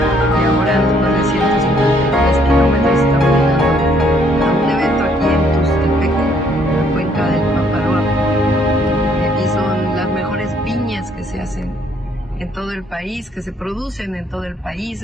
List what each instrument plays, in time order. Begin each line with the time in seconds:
Already playing: grand piano A#1 A#3 D#4 A#4 C#5 D#5 A#5 C#6 D#6 F6 G6, cello section A#2, bassoon D#3, viola section G3, french horn section G3 D#4, violin section D#4 A#4, oboe D#5
0.00 double bass section A#1, clarinet G4, grand piano G5 G#6, flute section C6
0.11 flute section A#5, grand piano G6
0.20 grand piano A#4 F6, flute section G#5
0.31 bassoon D#3, viola section G3, violin section D#4 A#4, clarinet G4, grand piano D#5 D#6, oboe D#5, flute section G5
0.38 grand piano G4
0.56 grand piano D#4
0.66 double bass section C2, cello section C3, bassoon D#3, grand piano D#4 C5 D#5, clarinet G#4, flute section G#4, oboe D#5
0.70 grand piano C2, french horn section G#3
0.90 grand piano G#3
1.04 bassoon D#3, viola section G#3, violin section D#4 G#4, grand piano D#4, clarinet G#4, oboe D#5
1.28 grand piano G#4
1.40 double bass section C2, cello section C3, bassoon D#3, grand piano G4 D#5 G5, clarinet G#4, flute section A#4, oboe D#5
1.45 grand piano G#5
1.61 grand piano G#4
1.76 bassoon D#3, viola section G#3, violin section D#4 G#4, clarinet G#4, grand piano G#4 G#5, flute section C5, oboe D#5
1.82 grand piano D#4
1.98 grand piano G#3
2.12 double bass section C#2, grand piano C#2 A#4 F5 A#5, cello section C#3, bassoon F3, french horn section A#3 C#4, viola section A#3, violin section C#4 F4, clarinet A#4, oboe C#5, flute section C#5
2.33 grand piano A#3
2.49 bassoon F3, viola section A#3, violin section C#4 F4, grand piano C#4, clarinet A#4, oboe C#5
2.67 grand piano A#4
2.84 double bass section C#2, cello section C#3, bassoon F3, clarinet A#4, oboe C#5, grand piano F5
3.01 grand piano A#4
3.21 bassoon F3, viola section A#3, violin section C#4 F4, grand piano F4 G#4 G#5, clarinet A#4, flute section C5, oboe C#5
3.40 grand piano C#4 G4 G5, flute section A#4
3.58 grand piano D#2 G#4 G#5, double bass section D#2, cello section D#3, bassoon D#3, timpani D#3, clarinet A#4, oboe C#5, flute section C#5
3.79 grand piano A#3 A#4 A#5, flute section C#5
3.99 bassoon D#3, viola section A#3, violin section C#4 D#4, grand piano C#4 G#4 G#5, clarinet A#4, flute section C5, oboe C#5
4.19 grand piano G4 A#4 G5, flute section A#4
4.37 double bass section D#2, bassoon D#3, cello section D#3, clarinet A#4, flute section C5, oboe C#5, grand piano D#5 G#5
4.42 grand piano G#4
4.59 grand piano G4 A#4 G5, flute section A#4
4.80 bassoon D#3, viola section A#3, violin section C#4 D#4, grand piano D#4 F4 F5, flute section G#4, clarinet A#4, oboe C#5
5.00 grand piano C#4 C#5, flute section F4
5.04 grand piano C#4
5.21 grand piano D#2 D#4 A#4 D#5, cello section D#3, timpani D#3, french horn section G3, bassoon G3, viola section A#3, violin section C#4 G4, flute section G4, clarinet A#4, oboe C#5
5.25 double bass section D#2
5.34 timpani D#3
5.43 grand piano A#3
5.54 timpani D#3
5.63 timpani D#3, bassoon G3, grand piano C#4
5.68 viola section A#3, violin section C#4 G4, clarinet A#4, oboe C#5
5.74 timpani D#3
5.86 timpani D#3
5.90 grand piano A#4
5.95 timpani D#3
6.14 double bass section D#2, cello section D#3, timpani D#3, bassoon G3, grand piano G4 D#5 G5, flute section A#4, clarinet A#4, oboe C#5
6.28 timpani D#3
6.38 timpani D#3, grand piano A#4
6.49 timpani D#3
6.64 bassoon G3, viola section A#3, violin section C#4 G4, grand piano G4, clarinet A#4, oboe C#5
6.70 timpani D#3
6.82 timpani D#3
6.90 timpani D#3, grand piano C#4
7.03 timpani D#3
7.12 double bass section G#1, grand piano G#2 G#4 D#5 G#5, cello section G#2, timpani G#2, bassoon G#3, french horn section G#3 C4, viola section C4, violin section D#4 G#4, clarinet C5, oboe D#5, flute section G#5
7.19 timpani G#2, grand piano G#3
7.27 timpani G#2, grand piano C4
7.34 timpani G#2, grand piano D#4
7.40 timpani G#2, grand piano G#4
7.48 timpani G#2, grand piano D#5
7.56 timpani G#2
7.63 timpani G#2
7.70 timpani G#2
7.77 timpani G#2
7.84 timpani G#2
7.91 timpani G#2
7.98 timpani G#2
8.05 timpani G#2
8.11 timpani G#2
8.18 timpani G#2
8.25 timpani G#2
8.31 timpani G#2
8.37 timpani G#2
8.44 timpani G#2
8.51 timpani G#2
8.58 timpani G#2
8.65 timpani G#2
8.72 timpani G#2
8.79 timpani G#2
8.85 timpani G#2
8.92 timpani G#2
8.99 timpani G#2
9.05 timpani G#2
9.12 timpani G#2
9.19 timpani G#2
9.25 timpani G#2
9.32 timpani G#2
9.39 timpani G#2
9.46 timpani G#2
9.53 timpani G#2
9.60 timpani G#2
9.67 timpani G#2
9.73 timpani G#2
9.80 timpani G#2
9.88 timpani G#2
9.95 timpani G#2
10.02 timpani G#2
10.09 timpani G#2
10.15 timpani G#2
10.22 timpani G#2
10.28 timpani G#2
10.35 timpani G#2
10.42 timpani G#2
10.48 timpani G#2
10.56 timpani G#2
10.62 timpani G#2
10.69 timpani G#2
10.75 timpani G#2